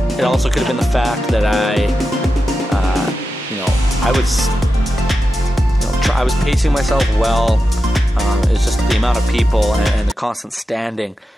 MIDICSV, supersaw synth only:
0, 0, Header, 1, 2, 480
1, 0, Start_track
1, 0, Key_signature, -1, "major"
1, 0, Tempo, 476190
1, 1779, Time_signature, 4, 2, 24, 8
1, 10198, End_track
2, 0, Start_track
2, 0, Title_t, "Supersaw synth"
2, 0, Program_c, 0, 81
2, 0, Note_on_c, 0, 53, 93
2, 0, Note_on_c, 0, 58, 83
2, 0, Note_on_c, 0, 62, 83
2, 0, Note_on_c, 0, 65, 88
2, 0, Note_on_c, 0, 70, 102
2, 127, Note_off_c, 0, 53, 0
2, 127, Note_off_c, 0, 58, 0
2, 127, Note_off_c, 0, 62, 0
2, 127, Note_off_c, 0, 65, 0
2, 127, Note_off_c, 0, 70, 0
2, 218, Note_on_c, 0, 53, 98
2, 219, Note_on_c, 0, 58, 88
2, 219, Note_on_c, 0, 62, 88
2, 219, Note_on_c, 0, 65, 90
2, 219, Note_on_c, 0, 72, 109
2, 387, Note_off_c, 0, 53, 0
2, 387, Note_off_c, 0, 58, 0
2, 387, Note_off_c, 0, 62, 0
2, 387, Note_off_c, 0, 65, 0
2, 387, Note_off_c, 0, 72, 0
2, 578, Note_on_c, 0, 53, 99
2, 578, Note_on_c, 0, 58, 91
2, 578, Note_on_c, 0, 62, 88
2, 579, Note_on_c, 0, 65, 87
2, 579, Note_on_c, 0, 70, 107
2, 747, Note_off_c, 0, 53, 0
2, 747, Note_off_c, 0, 58, 0
2, 747, Note_off_c, 0, 62, 0
2, 747, Note_off_c, 0, 65, 0
2, 747, Note_off_c, 0, 70, 0
2, 938, Note_on_c, 0, 53, 78
2, 938, Note_on_c, 0, 58, 69
2, 938, Note_on_c, 0, 62, 67
2, 938, Note_on_c, 0, 65, 66
2, 938, Note_on_c, 0, 67, 87
2, 1150, Note_off_c, 0, 53, 0
2, 1150, Note_off_c, 0, 58, 0
2, 1150, Note_off_c, 0, 62, 0
2, 1150, Note_off_c, 0, 65, 0
2, 1150, Note_off_c, 0, 67, 0
2, 1177, Note_on_c, 0, 58, 76
2, 1177, Note_on_c, 0, 62, 78
2, 1178, Note_on_c, 0, 53, 84
2, 1178, Note_on_c, 0, 65, 73
2, 1178, Note_on_c, 0, 70, 91
2, 1346, Note_off_c, 0, 53, 0
2, 1346, Note_off_c, 0, 58, 0
2, 1346, Note_off_c, 0, 62, 0
2, 1346, Note_off_c, 0, 65, 0
2, 1346, Note_off_c, 0, 70, 0
2, 1418, Note_on_c, 0, 53, 84
2, 1418, Note_on_c, 0, 58, 73
2, 1418, Note_on_c, 0, 62, 73
2, 1418, Note_on_c, 0, 65, 77
2, 1418, Note_on_c, 0, 70, 89
2, 1687, Note_off_c, 0, 53, 0
2, 1687, Note_off_c, 0, 58, 0
2, 1687, Note_off_c, 0, 62, 0
2, 1687, Note_off_c, 0, 65, 0
2, 1687, Note_off_c, 0, 70, 0
2, 1778, Note_on_c, 0, 53, 91
2, 1778, Note_on_c, 0, 58, 86
2, 1778, Note_on_c, 0, 62, 81
2, 1779, Note_on_c, 0, 65, 85
2, 1779, Note_on_c, 0, 70, 103
2, 2047, Note_off_c, 0, 53, 0
2, 2047, Note_off_c, 0, 58, 0
2, 2047, Note_off_c, 0, 62, 0
2, 2047, Note_off_c, 0, 65, 0
2, 2047, Note_off_c, 0, 70, 0
2, 2139, Note_on_c, 0, 53, 95
2, 2139, Note_on_c, 0, 58, 92
2, 2139, Note_on_c, 0, 62, 89
2, 2139, Note_on_c, 0, 65, 93
2, 2139, Note_on_c, 0, 72, 111
2, 2307, Note_off_c, 0, 53, 0
2, 2307, Note_off_c, 0, 58, 0
2, 2307, Note_off_c, 0, 62, 0
2, 2307, Note_off_c, 0, 65, 0
2, 2307, Note_off_c, 0, 72, 0
2, 2498, Note_on_c, 0, 65, 92
2, 2499, Note_on_c, 0, 53, 102
2, 2499, Note_on_c, 0, 58, 94
2, 2499, Note_on_c, 0, 62, 92
2, 2499, Note_on_c, 0, 70, 108
2, 2667, Note_off_c, 0, 53, 0
2, 2667, Note_off_c, 0, 58, 0
2, 2667, Note_off_c, 0, 62, 0
2, 2667, Note_off_c, 0, 65, 0
2, 2667, Note_off_c, 0, 70, 0
2, 2859, Note_on_c, 0, 53, 77
2, 2859, Note_on_c, 0, 58, 70
2, 2859, Note_on_c, 0, 62, 71
2, 2859, Note_on_c, 0, 65, 67
2, 2859, Note_on_c, 0, 67, 86
2, 3070, Note_off_c, 0, 53, 0
2, 3070, Note_off_c, 0, 58, 0
2, 3070, Note_off_c, 0, 62, 0
2, 3070, Note_off_c, 0, 65, 0
2, 3070, Note_off_c, 0, 67, 0
2, 3699, Note_on_c, 0, 53, 92
2, 3699, Note_on_c, 0, 57, 87
2, 3699, Note_on_c, 0, 60, 84
2, 3699, Note_on_c, 0, 65, 87
2, 3699, Note_on_c, 0, 69, 103
2, 3967, Note_off_c, 0, 53, 0
2, 3967, Note_off_c, 0, 60, 0
2, 3967, Note_off_c, 0, 65, 0
2, 3967, Note_off_c, 0, 69, 0
2, 3968, Note_off_c, 0, 57, 0
2, 4059, Note_on_c, 0, 53, 96
2, 4059, Note_on_c, 0, 57, 92
2, 4059, Note_on_c, 0, 60, 92
2, 4059, Note_on_c, 0, 65, 90
2, 4059, Note_on_c, 0, 72, 110
2, 4227, Note_off_c, 0, 53, 0
2, 4227, Note_off_c, 0, 57, 0
2, 4227, Note_off_c, 0, 60, 0
2, 4227, Note_off_c, 0, 65, 0
2, 4227, Note_off_c, 0, 72, 0
2, 4419, Note_on_c, 0, 53, 97
2, 4419, Note_on_c, 0, 57, 90
2, 4419, Note_on_c, 0, 60, 92
2, 4419, Note_on_c, 0, 65, 90
2, 4419, Note_on_c, 0, 69, 109
2, 4587, Note_off_c, 0, 53, 0
2, 4587, Note_off_c, 0, 57, 0
2, 4587, Note_off_c, 0, 60, 0
2, 4587, Note_off_c, 0, 65, 0
2, 4587, Note_off_c, 0, 69, 0
2, 4778, Note_on_c, 0, 53, 76
2, 4778, Note_on_c, 0, 60, 71
2, 4778, Note_on_c, 0, 65, 71
2, 4778, Note_on_c, 0, 67, 84
2, 4779, Note_on_c, 0, 57, 68
2, 4990, Note_off_c, 0, 53, 0
2, 4990, Note_off_c, 0, 57, 0
2, 4990, Note_off_c, 0, 60, 0
2, 4990, Note_off_c, 0, 65, 0
2, 4990, Note_off_c, 0, 67, 0
2, 5018, Note_on_c, 0, 57, 74
2, 5019, Note_on_c, 0, 53, 83
2, 5019, Note_on_c, 0, 60, 76
2, 5019, Note_on_c, 0, 65, 77
2, 5019, Note_on_c, 0, 69, 91
2, 5187, Note_off_c, 0, 53, 0
2, 5187, Note_off_c, 0, 57, 0
2, 5187, Note_off_c, 0, 60, 0
2, 5187, Note_off_c, 0, 65, 0
2, 5187, Note_off_c, 0, 69, 0
2, 5258, Note_on_c, 0, 60, 75
2, 5258, Note_on_c, 0, 69, 90
2, 5259, Note_on_c, 0, 53, 79
2, 5259, Note_on_c, 0, 57, 70
2, 5259, Note_on_c, 0, 65, 73
2, 5527, Note_off_c, 0, 57, 0
2, 5527, Note_off_c, 0, 60, 0
2, 5527, Note_off_c, 0, 65, 0
2, 5527, Note_off_c, 0, 69, 0
2, 5528, Note_off_c, 0, 53, 0
2, 5618, Note_on_c, 0, 53, 95
2, 5618, Note_on_c, 0, 65, 86
2, 5618, Note_on_c, 0, 69, 106
2, 5619, Note_on_c, 0, 57, 86
2, 5619, Note_on_c, 0, 60, 83
2, 5887, Note_off_c, 0, 53, 0
2, 5887, Note_off_c, 0, 57, 0
2, 5887, Note_off_c, 0, 60, 0
2, 5887, Note_off_c, 0, 65, 0
2, 5887, Note_off_c, 0, 69, 0
2, 5979, Note_on_c, 0, 53, 101
2, 5979, Note_on_c, 0, 57, 93
2, 5979, Note_on_c, 0, 60, 92
2, 5979, Note_on_c, 0, 65, 89
2, 5979, Note_on_c, 0, 72, 107
2, 6147, Note_off_c, 0, 53, 0
2, 6147, Note_off_c, 0, 57, 0
2, 6147, Note_off_c, 0, 60, 0
2, 6147, Note_off_c, 0, 65, 0
2, 6147, Note_off_c, 0, 72, 0
2, 6339, Note_on_c, 0, 53, 99
2, 6339, Note_on_c, 0, 57, 93
2, 6339, Note_on_c, 0, 60, 94
2, 6339, Note_on_c, 0, 65, 91
2, 6339, Note_on_c, 0, 69, 110
2, 6507, Note_off_c, 0, 53, 0
2, 6507, Note_off_c, 0, 57, 0
2, 6507, Note_off_c, 0, 60, 0
2, 6507, Note_off_c, 0, 65, 0
2, 6507, Note_off_c, 0, 69, 0
2, 6700, Note_on_c, 0, 53, 73
2, 6700, Note_on_c, 0, 57, 72
2, 6700, Note_on_c, 0, 60, 73
2, 6700, Note_on_c, 0, 65, 70
2, 6700, Note_on_c, 0, 67, 83
2, 6911, Note_off_c, 0, 53, 0
2, 6911, Note_off_c, 0, 57, 0
2, 6911, Note_off_c, 0, 60, 0
2, 6911, Note_off_c, 0, 65, 0
2, 6911, Note_off_c, 0, 67, 0
2, 6939, Note_on_c, 0, 53, 79
2, 6939, Note_on_c, 0, 57, 77
2, 6939, Note_on_c, 0, 60, 77
2, 6939, Note_on_c, 0, 65, 73
2, 6939, Note_on_c, 0, 69, 88
2, 7107, Note_off_c, 0, 53, 0
2, 7107, Note_off_c, 0, 57, 0
2, 7107, Note_off_c, 0, 60, 0
2, 7107, Note_off_c, 0, 65, 0
2, 7107, Note_off_c, 0, 69, 0
2, 7178, Note_on_c, 0, 57, 74
2, 7179, Note_on_c, 0, 53, 81
2, 7179, Note_on_c, 0, 60, 76
2, 7179, Note_on_c, 0, 65, 75
2, 7179, Note_on_c, 0, 69, 88
2, 7447, Note_off_c, 0, 53, 0
2, 7447, Note_off_c, 0, 57, 0
2, 7447, Note_off_c, 0, 65, 0
2, 7448, Note_off_c, 0, 60, 0
2, 7448, Note_off_c, 0, 69, 0
2, 7539, Note_on_c, 0, 53, 97
2, 7539, Note_on_c, 0, 58, 89
2, 7539, Note_on_c, 0, 62, 89
2, 7539, Note_on_c, 0, 65, 82
2, 7539, Note_on_c, 0, 70, 104
2, 7808, Note_off_c, 0, 53, 0
2, 7808, Note_off_c, 0, 58, 0
2, 7808, Note_off_c, 0, 62, 0
2, 7808, Note_off_c, 0, 65, 0
2, 7808, Note_off_c, 0, 70, 0
2, 7900, Note_on_c, 0, 53, 97
2, 7900, Note_on_c, 0, 58, 96
2, 7900, Note_on_c, 0, 62, 90
2, 7900, Note_on_c, 0, 65, 93
2, 7900, Note_on_c, 0, 72, 108
2, 8067, Note_off_c, 0, 58, 0
2, 8067, Note_off_c, 0, 65, 0
2, 8068, Note_off_c, 0, 53, 0
2, 8068, Note_off_c, 0, 62, 0
2, 8068, Note_off_c, 0, 72, 0
2, 8260, Note_on_c, 0, 53, 97
2, 8260, Note_on_c, 0, 58, 89
2, 8260, Note_on_c, 0, 62, 88
2, 8260, Note_on_c, 0, 65, 91
2, 8260, Note_on_c, 0, 70, 108
2, 8427, Note_off_c, 0, 53, 0
2, 8427, Note_off_c, 0, 58, 0
2, 8427, Note_off_c, 0, 62, 0
2, 8427, Note_off_c, 0, 65, 0
2, 8427, Note_off_c, 0, 70, 0
2, 8619, Note_on_c, 0, 53, 77
2, 8619, Note_on_c, 0, 62, 72
2, 8620, Note_on_c, 0, 58, 69
2, 8620, Note_on_c, 0, 65, 70
2, 8620, Note_on_c, 0, 67, 83
2, 8831, Note_off_c, 0, 53, 0
2, 8831, Note_off_c, 0, 58, 0
2, 8831, Note_off_c, 0, 62, 0
2, 8831, Note_off_c, 0, 65, 0
2, 8831, Note_off_c, 0, 67, 0
2, 8859, Note_on_c, 0, 58, 77
2, 8859, Note_on_c, 0, 62, 75
2, 8859, Note_on_c, 0, 65, 77
2, 8859, Note_on_c, 0, 70, 89
2, 8860, Note_on_c, 0, 53, 82
2, 9027, Note_off_c, 0, 53, 0
2, 9027, Note_off_c, 0, 58, 0
2, 9027, Note_off_c, 0, 62, 0
2, 9027, Note_off_c, 0, 65, 0
2, 9027, Note_off_c, 0, 70, 0
2, 9099, Note_on_c, 0, 53, 82
2, 9099, Note_on_c, 0, 58, 72
2, 9099, Note_on_c, 0, 70, 88
2, 9100, Note_on_c, 0, 62, 70
2, 9100, Note_on_c, 0, 65, 73
2, 9368, Note_off_c, 0, 53, 0
2, 9368, Note_off_c, 0, 58, 0
2, 9368, Note_off_c, 0, 62, 0
2, 9368, Note_off_c, 0, 65, 0
2, 9368, Note_off_c, 0, 70, 0
2, 9459, Note_on_c, 0, 53, 93
2, 9459, Note_on_c, 0, 58, 89
2, 9459, Note_on_c, 0, 62, 89
2, 9459, Note_on_c, 0, 65, 86
2, 9459, Note_on_c, 0, 70, 101
2, 9727, Note_off_c, 0, 58, 0
2, 9727, Note_off_c, 0, 65, 0
2, 9727, Note_off_c, 0, 70, 0
2, 9728, Note_off_c, 0, 53, 0
2, 9728, Note_off_c, 0, 62, 0
2, 9819, Note_on_c, 0, 53, 104
2, 9819, Note_on_c, 0, 58, 91
2, 9819, Note_on_c, 0, 62, 91
2, 9819, Note_on_c, 0, 65, 93
2, 9819, Note_on_c, 0, 72, 108
2, 9987, Note_off_c, 0, 53, 0
2, 9987, Note_off_c, 0, 58, 0
2, 9987, Note_off_c, 0, 62, 0
2, 9987, Note_off_c, 0, 65, 0
2, 9987, Note_off_c, 0, 72, 0
2, 10198, End_track
0, 0, End_of_file